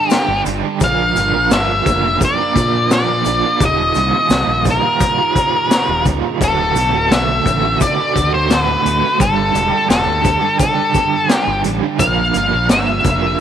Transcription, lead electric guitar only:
0.00 0.10 A4 medium
0.10 0.41 G4 medium
0.84 1.53 F5 medium
1.53 2.18 E5 medium
2.25 2.92 D5 medium
2.93 3.64 D5 medium
3.65 4.64 D#5 medium
4.70 6.04 A#4 medium
6.44 7.14 A4 medium
7.12 7.77 E5 medium
7.82 8.34 D5 medium
8.34 8.50 C5 medium
8.50 8.61 C5 medium
8.61 9.23 B4 medium
9.21 9.89 A4 medium
9.90 10.56 A4 medium
10.60 11.31 A4 medium
11.31 11.61 G4 medium
12.00 12.66 F5 medium
12.71 13.37 E5 medium

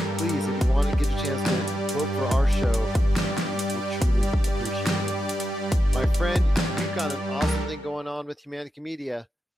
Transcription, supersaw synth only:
0.00 7.38 G2 medium
0.00 7.38 G3 medium
0.00 0.57 A4 medium
0.00 0.59 A#4 medium
0.61 7.38 G4 medium
0.61 7.40 D5 medium
7.42 7.62 G3 medium
7.42 7.62 D4 medium
7.42 7.62 A4 medium
7.42 7.62 A#4 medium

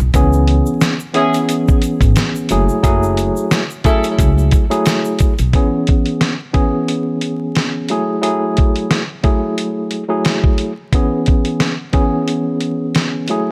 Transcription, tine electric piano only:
0.15 0.93 E3 medium
0.15 0.93 B3 medium
0.15 0.94 C#4 medium
0.15 0.94 G#4 loud
1.14 2.49 E3 medium
1.14 2.50 B3 medium
1.14 2.50 C#4 medium
1.14 2.50 G#4 loud
2.51 2.82 F#3 medium
2.51 2.82 A3 medium
2.51 2.82 E4 medium
2.51 2.82 G#4 loud
2.83 3.62 F#3 loud
2.83 3.62 A3 medium
2.83 3.62 E4 medium
2.83 3.62 G#4 loud
3.84 4.63 F#3 medium
3.84 4.63 A3 medium
3.84 4.64 E4 medium
3.84 4.64 G#4 loud
4.70 5.32 F#3 medium
4.70 5.32 A3 medium
4.70 5.32 E4 medium
4.70 5.32 G#4 loud
5.55 6.33 E3 medium
5.55 6.33 B3 medium
5.55 6.33 C#4 medium
5.55 6.33 G#4 medium
6.53 7.89 E3 medium
6.53 7.89 B3 medium
6.53 7.89 C#4 medium
6.53 7.89 G#4 loud
7.90 8.21 F#3 medium
7.90 8.21 A3 medium
7.90 8.21 E4 medium
7.90 8.22 G#4 medium
8.22 9.01 F#3 medium
8.22 9.01 A3 medium
8.22 9.02 E4 medium
8.22 9.02 G#4 medium
9.23 10.02 F#3 medium
9.23 10.03 A3 medium
9.23 10.03 E4 medium
9.23 10.03 G#4 loud
10.09 10.71 F#3 medium
10.09 10.71 A3 medium
10.09 10.71 E4 medium
10.09 10.72 G#4 loud
10.94 11.72 E3 medium
10.94 11.72 B3 medium
10.94 11.72 C#4 medium
10.94 11.73 G#4 loud
11.93 13.28 E3 medium
11.93 13.28 B3 medium
11.93 13.29 C#4 medium
11.93 13.29 G#4 loud
13.29 13.51 F#3 medium
13.29 13.51 A3 medium
13.29 13.51 E4 medium
13.29 13.51 G#4 medium

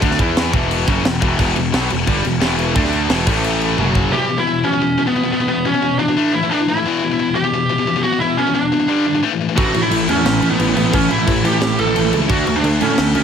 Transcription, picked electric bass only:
0.02 0.18 D2 loud
0.19 0.51 E2 loud
0.53 0.85 E1 loud
0.88 1.04 F#1 loud
1.06 1.21 E1 medium
1.22 1.38 E1 loud
1.39 1.55 E1 loud
1.57 1.73 E1 loud
1.74 1.89 B1 loud
1.91 2.07 E1 medium
2.08 2.23 G1 loud
2.25 2.41 E1 medium
2.42 2.74 E1 loud
2.75 3.07 D2 loud
3.11 3.26 E1 medium
3.27 3.75 A1 loud
3.78 4.10 F#1 loud
9.58 9.72 A1 loud
9.75 9.89 A1 loud
9.91 10.05 A1 loud
10.08 10.22 E2 medium
10.25 10.40 A1 medium
10.42 10.56 A1 loud
10.60 10.74 A1 loud
10.77 10.91 A1 medium
10.94 11.08 A1 loud
11.11 11.25 A1 loud
11.27 11.42 A1 medium
11.44 11.59 A1 medium
11.61 11.76 A1 medium
11.79 11.93 A1 loud
11.97 12.11 A1 loud
12.13 12.27 C#2 loud
12.30 12.44 D2 loud
12.47 12.61 D2 loud
12.64 12.78 D2 medium
12.82 12.96 A2 loud
12.99 13.13 D2 loud
13.15 13.23 D2 loud

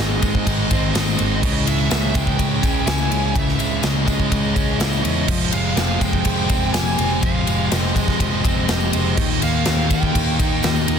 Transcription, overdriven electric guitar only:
0.00 0.71 G#2 medium
0.00 0.45 D#3 medium
0.00 0.22 G#3 medium
0.00 0.46 C4 medium
0.00 0.22 D#4 medium
0.22 1.65 G#3 medium
0.46 1.41 D#3 medium
0.70 1.15 C4 medium
0.93 1.42 D#4 medium
1.17 1.42 C4 medium
1.42 1.89 C#3 medium
1.65 2.13 G#3 medium
1.90 2.37 C#3 medium
2.13 3.57 G#3 medium
2.38 3.33 C#3 medium
2.62 3.08 C#4 medium
2.86 4.07 E4 medium
3.10 4.31 C#4 medium
3.34 3.81 C#3 medium
3.57 4.05 G#3 medium
3.83 4.28 C#3 medium
4.05 5.51 G#3 medium
4.29 5.26 C#3 medium
4.54 5.01 C#4 medium
4.78 5.27 E4 medium
5.02 5.28 C#4 medium
5.27 5.74 F3 medium
5.51 5.98 G#3 medium
5.75 6.22 F3 medium
5.99 7.21 G#3 medium
6.24 7.20 F3 medium
6.48 6.97 C4 medium
6.74 7.97 G4 medium
6.98 8.19 C4 medium
7.21 7.69 F3 medium
7.46 7.93 G#3 medium
7.70 8.18 F3 medium
7.94 9.16 G#3 medium
8.20 9.17 F3 medium
8.45 8.93 C4 medium
8.69 10.62 G4 medium
8.94 9.18 C4 medium
9.17 9.64 D#3 medium
9.41 9.88 A#3 medium
9.65 10.12 D#3 medium
9.90 10.99 A#3 medium
10.13 10.99 D#3 medium
10.39 10.86 D#4 medium
10.62 10.99 G4 medium
10.87 10.99 D#4 medium

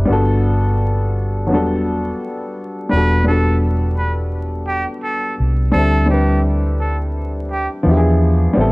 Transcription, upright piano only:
0.00 0.11 C3 medium
0.00 0.05 G3 medium
0.00 0.07 B3 medium
0.00 0.11 E4 medium
0.00 0.11 B4 loud
0.05 1.15 G3 medium
0.05 1.16 B3 medium
0.05 1.17 D4 medium
0.11 1.18 F#4 medium
0.11 1.19 A4 loud
1.47 1.56 F#3 medium
1.47 2.57 B3 medium
1.51 2.60 G3 medium
1.51 2.58 D4 medium
1.51 2.59 F#4 medium
1.51 2.60 A4 loud
2.89 3.18 G3 medium
2.89 3.19 B3 medium
2.89 3.20 D4 medium
2.95 3.21 F#4 medium
2.95 3.22 A4 medium
3.24 4.33 G3 medium
3.24 4.34 B3 medium
3.24 4.35 D4 medium
3.29 4.36 F#4 medium
3.29 4.37 A4 medium
5.71 6.00 G3 medium
5.71 6.02 C4 medium
5.71 6.02 D4 medium
5.77 6.03 E4 medium
5.77 6.04 A4 medium
6.06 7.15 G3 medium
6.06 7.16 C4 medium
6.10 7.17 D4 medium
6.10 7.18 E4 medium
6.10 7.19 B4 medium
7.83 8.42 F3 medium
7.83 8.43 B3 medium
7.83 8.44 D4 medium
7.89 8.45 E4 medium
7.89 7.95 G4 medium
7.97 8.49 G#4 loud
8.53 8.72 G3 medium
8.53 8.72 B3 medium
8.53 8.72 C4 medium
8.59 8.72 E4 medium
8.59 8.72 A4 loud

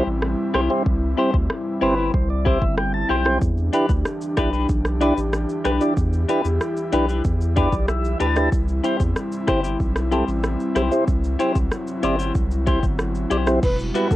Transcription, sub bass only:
0.07 0.35 A1 medium
0.54 0.69 B1 loud
0.86 1.15 C2 loud
1.34 1.48 D2 loud
1.82 2.11 G1 medium
2.14 2.57 C2 loud
2.62 3.05 G1 medium
3.10 3.38 B1 medium
3.42 3.70 E2 loud
3.89 4.04 D2 loud
4.37 4.66 B1 loud
4.69 5.12 B1 loud
5.17 5.46 A1 medium
5.65 5.79 B1 medium
5.97 6.25 E2 loud
6.45 6.59 E2 medium
6.93 7.21 B1 loud
7.25 7.67 E2 loud
7.73 8.15 B1 loud
8.20 8.49 D2 medium
8.52 8.81 C2 loud
9.00 9.14 E2 loud
9.48 9.77 G1 medium
9.80 10.23 B1 medium
10.28 10.56 A1 loud
10.76 10.90 B1 medium
11.08 11.36 C2 loud
11.55 11.70 C2 medium
12.03 12.32 G1 loud
12.35 12.78 C2 loud
12.83 13.26 G1 medium
13.31 13.59 B1 medium
13.63 13.91 E1 loud
14.11 14.15 G1 medium

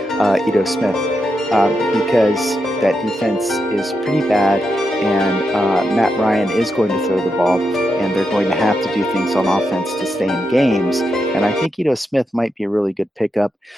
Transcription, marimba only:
0.00 0.14 G4 medium
0.10 0.28 C4 medium
0.24 0.42 A#4 medium
0.38 0.56 D4 medium
0.52 0.70 A4 medium
0.66 0.84 C4 medium
0.80 0.99 A4 medium
0.94 1.13 D4 medium
1.08 1.27 C5 medium
1.22 1.41 D4 medium
1.36 1.55 A#4 medium
1.51 1.69 F4 medium
1.65 1.83 A#4 medium
1.79 1.98 C4 medium
1.93 2.12 A#4 medium
2.08 2.26 D4 medium
2.21 2.40 A4 medium
2.36 2.54 C4 medium
2.50 2.69 A4 medium
2.65 2.83 D4 medium
2.78 2.97 C5 medium
2.93 3.11 D4 medium
3.07 3.25 A#4 medium
3.21 3.39 F4 medium
3.35 3.53 A#4 medium
3.49 3.67 C4 medium
3.63 3.82 G4 medium
3.77 3.96 D4 medium
3.91 4.10 F4 medium
4.06 4.24 C4 medium
4.20 4.38 F4 medium
4.34 4.52 D4 medium
4.48 4.67 A#4 medium
4.62 4.81 D4 medium
4.76 4.95 G4 medium
4.91 5.09 D#4 medium
5.05 5.23 G4 medium
5.19 5.37 C4 medium
5.33 5.51 G4 medium
5.62 5.80 F4 medium
5.75 5.94 C4 medium
5.90 6.08 F4 medium
6.18 6.36 A#4 medium
6.32 6.51 D4 medium
6.46 6.65 G4 medium
6.60 6.79 D#4 loud
6.74 6.93 G4 medium
6.89 7.07 C4 medium
7.03 7.21 A#4 medium
7.17 7.36 D4 medium
7.32 7.50 F4 medium
7.46 7.64 C4 medium
7.60 7.78 F4 medium
7.88 8.06 C5 medium
8.02 8.20 D4 medium
8.17 8.35 A#4 medium
8.31 8.49 D#4 medium
8.45 8.63 A#4 medium
8.59 8.77 C4 medium
8.73 8.91 A#4 medium
8.87 9.05 D4 medium
9.01 9.20 F4 medium
9.15 9.34 C4 medium
9.29 9.48 F4 medium
9.43 9.62 D4 medium
9.57 9.76 C5 medium
9.72 9.90 D4 medium
9.86 10.04 A#4 medium
9.99 10.18 D#4 loud
10.14 10.32 A#4 medium
10.28 10.47 C4 medium
10.42 10.61 G4 medium
10.56 10.75 D4 medium
10.70 10.89 F4 medium
10.85 11.03 C4 medium
10.99 11.17 F4 medium
11.27 11.46 A#4 medium
11.42 11.60 D4 medium
11.55 11.66 G4 medium

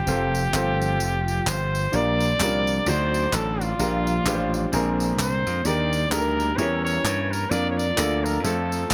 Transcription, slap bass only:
0.07 0.47 F1 loud
0.54 1.00 G1 medium
1.00 1.40 F1 medium
1.46 1.86 G1 medium
1.93 2.33 A#1 loud
2.40 2.79 C2 medium
2.86 3.26 D2 medium
3.32 3.72 A1 medium
3.79 4.19 A#1 loud
4.26 4.65 A1 loud
4.73 5.12 A#1 medium
5.19 5.42 C2 medium
5.47 5.63 F2 medium
5.65 6.05 D#2 loud
6.11 6.51 D2 medium
6.58 6.98 E2 loud
7.04 7.44 G2 medium
7.51 7.91 F2 loud
7.98 8.37 D2 medium
8.44 8.84 F2 medium
8.90 8.94 A1 medium

